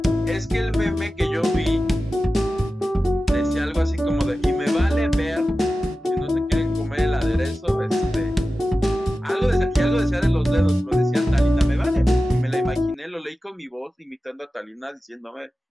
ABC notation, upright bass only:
X:1
M:7/4
L:1/16
Q:1/4=130
K:D
V:1 name="Upright bass" clef=bass
A,,,4 A,,,3 E,,2 z A,,2 z A,,,3 A,,,2 z A,,,2 z A,,2 z F,,,2 z | D,,4 D,,3 A,,,2 z D,2 z D,,3 D,,2 z D,,2 z D,2 z C,,2 z | A,,,4 A,,,3 E,,2 z A,,2 z A,,,3 A,,,2 z A,,,2 z A,,2 z F,,,2 z | B,,,4 B,,,3 F,,2 z B,,2 z B,,,3 B,,,2 z B,,,2 z B,,2 z A,,,2 z |]